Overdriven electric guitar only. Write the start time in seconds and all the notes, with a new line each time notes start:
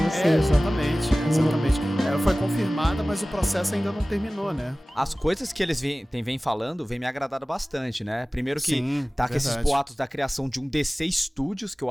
Already playing: G2 D3 G3 A#3 D4
0.24 G2 D3 G3 A#3 D4
0.52 A#2 D3 F3 A#3 D4
0.81 A#2 D3 F3 A#3 D4
1.10 A#2 D3 F3 A#3 D4
1.39 A#2 D3 F3 A#3 D4
1.68 A#2 D3 F3 A#3 D4
1.97 A#2 D3 F3 A#3 D4
2.26 A#2 D3 F3 A#3 D4
2.55 A#2 D3 F3 A#3 D4
2.84 D#3 G3 A#3 D#4
3.13 D#3 G3 A#3 D#4
3.42 D#3 G3 A#3 D#4
3.71 D#3 G3 A#3 D#4
4.01 D#3 G3 A#3 D#4
4.28 D#3 G3 A#3 D#4
4.57 D#3 G3 A#3 D#4
4.85 D#3 G3 A#3 D#4
5.14 A#2 D3 F3 A#3 D4
5.44 A#2 D3 F3 A#3 D4
5.72 A#2 D3 F3 A#3 D4
6.01 A#2 D3 F3 A#3 D4
6.30 A#2 D3 F3 A#3 D4
6.59 A#2 D3 F3 A#3 D4
6.88 A#2 D3 F3 A#3 D4
7.17 A#2 D3 F3 A#3 D4